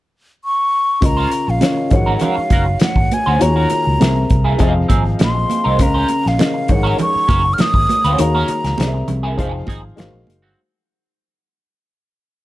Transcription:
0.44 C#6
1.01 C#2 C#3 C#4 F4 A#4 D#5, muted clean electric guitar stroke, kick, closed hi-hat, muted conga
1.06 A#5
1.17 C#4 F4 C5
1.31 muted clean electric guitar stroke, closed hi-hat
1.47 A#1 F5, muted clean electric guitar stroke
1.60 C#3 C#4 F4 A#4 C#5, muted clean electric guitar stroke, snare, closed hi-hat, high conga
1.77 muted clean electric guitar stroke
1.90 G#1 G#3 D#4 F#4 A#4 C#5, kick, closed hi-hat, low conga
1.96 F#5
2.06 C#4 F#4 A#4
2.17 F#5, closed hi-hat
2.21 C#4 F#4 A#4 F5, low conga
2.37 muted clean electric guitar stroke, muted fingered electric bass stroke
2.50 F#1 C#4 F#4 A#4, kick, closed hi-hat, muted conga
2.66 muted clean electric guitar stroke
2.80 F#5, muted clean electric guitar stroke, muted fingered electric bass stroke, snare, closed hi-hat, high conga
2.96 G#1, muted clean electric guitar stroke, kick
3.11 G#5, closed hi-hat, high conga
3.26 D2 C#4 F#4 C5
3.39 D#2 D#3 A#3 F4 F#4 G#4 C#5 A#5, muted clean electric guitar stroke, closed hi-hat, muted conga
3.56 C#4 F#4 A#4
3.70 muted clean electric guitar stroke, muted fingered electric bass stroke, closed hi-hat, muted conga
3.85 C#2, muted clean electric guitar stroke
3.99 C2 C3 C4 G#4 A#4 E5, muted clean electric guitar stroke, snare, closed hi-hat, high conga
4.15 muted clean electric guitar stroke
4.30 C2, kick, closed hi-hat
4.44 A#3 E4 G#4
4.58 F1 F3 C4 D#4 G#4 D#5 E5, kick, closed hi-hat
4.68 F5
4.74 muted clean electric guitar stroke
4.88 G#1 C4 D#4 G#4, kick, closed hi-hat, muted conga
5.04 muted clean electric guitar stroke
5.19 A#1, muted clean electric guitar stroke, snare, closed hi-hat, high conga
5.23 C6
5.35 muted clean electric guitar stroke
5.50 closed hi-hat, high conga
5.64 C2 C4 D#4 A#4
5.78 C#2 C#3 C#4 A#4 D#5 F5, muted clean electric guitar stroke, kick, closed hi-hat, muted conga
5.82 A#5
5.94 C#4 F4 C5
6.08 muted clean electric guitar stroke, closed hi-hat, muted conga
6.24 A#1, muted clean electric guitar stroke, snare
6.28 F5
6.38 C#3 C#4 A#4 D#5 F5, muted clean electric guitar stroke, snare, closed hi-hat, high conga
6.54 muted clean electric guitar stroke
6.68 G#1 G#3 D#4 A#4 C#5 F#5, kick, closed hi-hat, low conga
6.72 F#5
6.83 C#4 F#4 A#4
6.87 A#5
6.98 C#6, muted clean electric guitar stroke, closed hi-hat, low conga
7.16 muted fingered electric bass stroke
7.28 F#1 C#4 F#4 A#4, kick, closed hi-hat, muted conga
7.44 muted clean electric guitar stroke
7.54 F6
7.58 D#6, muted clean electric guitar stroke, snare, closed hi-hat, high conga
7.74 G#1, muted clean electric guitar stroke, kick
7.89 closed hi-hat, high conga
8.04 D2 C#4 F#4 C5, closed hi-hat
8.18 D#2 D#3 A#3 F#4 G#4 C#5 F5 A#5, muted clean electric guitar stroke, closed hi-hat, muted conga
8.35 C#4 F#4 A#4
8.48 muted fingered electric bass stroke, muted clean electric guitar stroke, closed hi-hat, muted conga
8.64 C#2, muted clean electric guitar stroke, snare, closed hi-hat
8.78 C2 C3 C4 G#4 A#4 D5, muted clean electric guitar stroke, snare, closed hi-hat, high conga
8.88 E5
8.94 muted clean electric guitar stroke
9.08 C2, closed hi-hat, low conga
9.23 A#3 E4 G#4
9.37 F1 F3 C4 D#4 G#4 C5 F5, kick, closed hi-hat
9.53 muted clean electric guitar stroke
9.67 G#1 C4 D#4 G#4, kick, closed hi-hat, muted conga
9.83 muted clean electric guitar stroke
9.96 G#1 G#3 D#4 F#4 A#4 C5 F5, muted clean electric guitar stroke, closed hi-hat, high conga
10.00 snare
10.12 A#1, muted clean electric guitar stroke
10.27 F#1, closed hi-hat, high conga
10.42 G1 F#3 C4 F#4

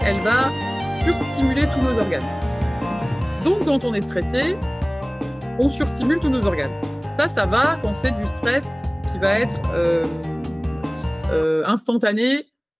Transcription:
0.01 G1 G2 D3 F3 A#3 D4 F4 G4 A#4 C5 D5 C6, kick, hi-hat pedal, ride
0.21 D4 A#4, snare, ride
0.31 G1
0.41 G1 A#5, snare, ride
0.61 G2 D3 F3 A#3 G4, ride
0.65 D4
0.80 G1 G5, ride
1.00 G1 D3 F3 A#3 D4 G4 F5, kick, ride
1.20 G1 D3 F3 A#3 D4 F4 C5, snare, ride
1.41 G1 D3 F3 A#3 D4 A#4 F5, kick, open hi-hat, ride
1.61 F1 F2 C3 D#3 G#3 D#4 F4 G#4 C5 D5 D#5, kick, hi-hat pedal, ride
1.81 D#4 C5, kick, snare, ride
1.92 F1
2.01 F1, snare, ride
2.20 F2 C3 D#3 G#3 D4 D#4 G#4, ride
2.41 A#1 A#2 F3 G#3 D4 F4 G#4 A#4 D5, kick, ride
2.60 A#1 A#2 F3 G#3 C4 D4 G#4, kick, ride
2.81 A#1 A#2 F3 G#3 D4 F4 C5, snare
2.91 high tom
3.01 A#1 A#2 F3 G#3 D4 A#4, mid tom
3.11 floor tom
3.21 D#2 D#4 C5, kick, crash
3.41 D#2 D4 A#4, snare, closed hi-hat
3.61 D#2, snare, closed hi-hat
3.81 D#2 A#3 G4, closed hi-hat
4.01 D#2, closed hi-hat
4.21 D#2 A#3 G4, kick, closed hi-hat
4.42 D#2 D#4 C5, snare, closed hi-hat
4.61 A#1 D4 A#4, kick, closed hi-hat
4.82 C2 G4 D5, kick, closed hi-hat
5.02 C2 D#4 C5, snare, closed hi-hat
5.21 C2, snare, closed hi-hat
5.41 C2 A#3 G4, closed hi-hat
5.62 C2, kick, closed hi-hat
5.82 C2 A#3 G4, kick, closed hi-hat
6.03 C2 D#4 C5, snare, closed hi-hat
6.22 G1 D4 A#4, kick, open hi-hat
6.43 G#1 D#4 C5, kick, closed hi-hat
6.63 G#1 D4 A#4, closed hi-hat
6.83 G#1, snare, closed hi-hat
7.02 G#1 C4 G#4, closed hi-hat
7.23 G#1, closed hi-hat
7.43 G#1 C4 G#4, kick, closed hi-hat
7.64 G#1 D#4 C5, snare, closed hi-hat
7.83 G1 D4 A#4, kick, open hi-hat
8.04 F1 F4 D5, kick, closed hi-hat
8.23 F1 D#4 C5, kick, closed hi-hat
8.43 F1, snare, closed hi-hat
8.63 F1 C4 G#4, closed hi-hat
8.83 F1, kick, closed hi-hat
9.04 F1 C4 G#4, kick, closed hi-hat
9.22 F1 F4 C5, snare
9.34 high tom
9.43 D2 D4 A#4, mid tom
9.54 floor tom
9.64 D#2 D#4 C5, kick, closed hi-hat
9.83 D#2 D4 A#4, snare, closed hi-hat
10.04 D#2, snare, closed hi-hat
10.23 D#2 A#3 G4, closed hi-hat
10.44 D#2, closed hi-hat
10.64 D#2 A#3 G4, kick, closed hi-hat
10.83 D#2 D#4 C5, snare, closed hi-hat
11.04 A#1 D4 A#4, kick, open hi-hat
11.24 C2 G4 D5, kick, closed hi-hat

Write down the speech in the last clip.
Elle va surstimuler tous nos organes. Donc, quand on est stressé, on surstimule tous nos organes. Ça, ça va quand c'est du stress qui va être euh, euh, instantané,